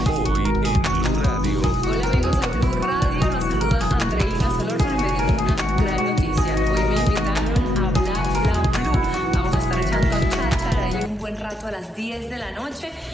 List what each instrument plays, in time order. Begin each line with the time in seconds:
Already playing: synth keys B2 G#3 D#4 F#4, ambient pad G#3 D#4 F#4 B4
0.04 808-style bass G#1, synth keys B2 G#3 D#4, clean electric guitar G#4, kick, closed hi-hat
0.08 synth keys F#4
0.16 closed hi-hat
0.25 clean electric guitar F#4, closed hi-hat
0.35 closed hi-hat
0.45 clean electric guitar A#4, closed hi-hat
0.63 synth keys B2 G#3 D#4, clean electric guitar G#4, open hi-hat
0.67 synth keys F#4
0.75 808-style bass G#1, kick, closed hi-hat
0.85 clean electric guitar F#4, clap, closed hi-hat
0.95 closed hi-hat
1.04 clean electric guitar D#4, clap
1.15 closed hi-hat
1.23 808-style bass G#1, clean electric guitar B3, kick, closed hi-hat
1.42 synth keys B2 G#3 D#4, closed hi-hat
1.46 synth keys F#4
1.54 808-style bass F#1
1.62 808-style bass E1, synth keys B2 F#3 E4, ambient pad E3 E4, clean electric guitar G#4, kick, closed hi-hat
1.66 synth keys F#4
1.74 closed hi-hat
1.83 808-style bass F#1, clean electric guitar F#4, closed hi-hat
1.93 closed hi-hat
2.03 clean electric guitar A#4, closed hi-hat
2.13 808-style bass E2, kick
2.21 synth keys B2 F#3 E4, clean electric guitar G#4, closed hi-hat
2.25 synth keys F#4
2.33 808-style bass E1, kick, closed hi-hat
2.42 clean electric guitar F#4, clap, closed hi-hat
2.53 808-style bass B1, closed hi-hat
2.60 808-style bass E1, synth keys B2 F#3 E4, clean electric guitar E4, kick
2.65 synth keys F#4
2.73 closed hi-hat
2.82 clean electric guitar F#4, closed hi-hat
3.02 808-style bass E1, kick, closed hi-hat
3.20 808-style bass E1, synth keys B2 F#3 E4, clean electric guitar G#4, kick, closed hi-hat
3.24 synth keys F#4
3.32 closed hi-hat
3.41 clean electric guitar F#4, closed hi-hat
3.51 808-style bass G#1, closed hi-hat
3.61 clean electric guitar A#4, closed hi-hat
3.71 808-style bass E1, kick
3.79 synth keys B2 F#3 E4, clean electric guitar G#4, open hi-hat
3.83 synth keys F#4
3.91 808-style bass E1, kick, closed hi-hat
4.00 clean electric guitar F#4, clap, closed hi-hat
4.10 808-style bass B1, closed hi-hat
4.20 808-style bass E1, clean electric guitar E4, kick, clap
4.31 closed hi-hat
4.40 808-style bass E1, clean electric guitar B3, kick, closed hi-hat
4.58 synth keys B2 F#3 E4, closed hi-hat
4.62 synth keys G#4
4.70 closed hi-hat
4.77 808-style bass G#1, synth keys B2 G#3 D#4, ambient pad G#3 D#4 F#4, clean electric guitar G#4, flute G#5, kick, closed hi-hat
4.82 synth keys F#4
4.90 closed hi-hat
4.98 808-style bass F#1, clean electric guitar F#4, closed hi-hat
5.09 closed hi-hat
5.19 clean electric guitar A#4, closed hi-hat
5.29 808-style bass G#1, kick
5.37 synth keys B2 G#3 D#4, clean electric guitar G#4, closed hi-hat
5.41 synth keys F#4
5.49 808-style bass G#1, kick, closed hi-hat
5.58 clean electric guitar F#4, flute F#5, clap, closed hi-hat
5.69 closed hi-hat
5.76 808-style bass G#1, synth keys B2 G#3 D#4, clean electric guitar D#4, kick
5.80 synth keys F#4
5.88 closed hi-hat
5.98 clean electric guitar F#4, closed hi-hat
6.18 808-style bass G#1, kick, closed hi-hat
6.35 808-style bass G#1, synth keys B2 G#3 D#4, clean electric guitar G#4, flute D#5, kick, closed hi-hat
6.40 synth keys F#4
6.48 closed hi-hat
6.57 clean electric guitar F#4, closed hi-hat
6.67 closed hi-hat
6.77 clean electric guitar A#4, closed hi-hat
6.95 synth keys B2 G#3 D#4, clean electric guitar G#4, open hi-hat
6.99 synth keys F#4
7.06 808-style bass G#1, kick, closed hi-hat
7.16 clean electric guitar F#4, clap, closed hi-hat
7.27 closed hi-hat
7.36 clean electric guitar D#4, clap
7.46 closed hi-hat
7.55 808-style bass G#1, clean electric guitar B3, kick, closed hi-hat
7.74 synth keys B2 G#3 D#4, closed hi-hat
7.78 synth keys F#4
7.85 808-style bass F#1
7.93 808-style bass E1, synth keys B2 F#3 E4, ambient pad E3 E4 B4, clean electric guitar G#4, flute G#5, kick, closed hi-hat
7.97 synth keys F#4
8.06 closed hi-hat
8.15 808-style bass F#1, clean electric guitar F#4, closed hi-hat
8.25 closed hi-hat
8.35 clean electric guitar A#4, closed hi-hat
8.45 808-style bass E2, kick
8.52 synth keys B2 F#3 E4, clean electric guitar G#4, closed hi-hat
8.57 synth keys F#4
8.64 808-style bass E1, kick, closed hi-hat
8.74 clean electric guitar F#4, flute F#5, clap, closed hi-hat
8.84 808-style bass B1, closed hi-hat
8.92 808-style bass E1, synth keys B2 F#3 E4, clean electric guitar E4, kick
8.96 synth keys F#4
9.04 closed hi-hat
9.14 clean electric guitar F#4, closed hi-hat
9.33 808-style bass E1, kick, closed hi-hat
9.51 808-style bass E1, synth keys B2 F#3 E4, clean electric guitar G#4, flute E5, kick, closed hi-hat
9.55 synth keys F#4
9.63 closed hi-hat
9.73 clean electric guitar F#4, closed hi-hat
9.82 808-style bass G#1, closed hi-hat
9.92 clean electric guitar A#4, closed hi-hat
10.03 808-style bass E1, kick
10.10 synth keys B2 F#3 E4, clean electric guitar G#4, open hi-hat
10.15 synth keys F#4
10.22 808-style bass E1, kick, closed hi-hat
10.32 clean electric guitar F#4, clap, closed hi-hat
10.42 808-style bass B1, closed hi-hat
10.51 808-style bass E1, clean electric guitar E4, kick, clap
10.62 closed hi-hat
10.72 808-style bass E1, clean electric guitar B3, kick, closed hi-hat
10.89 synth keys B2 F#3 E4, flute F#5, closed hi-hat
10.94 synth keys G#4
11.01 closed hi-hat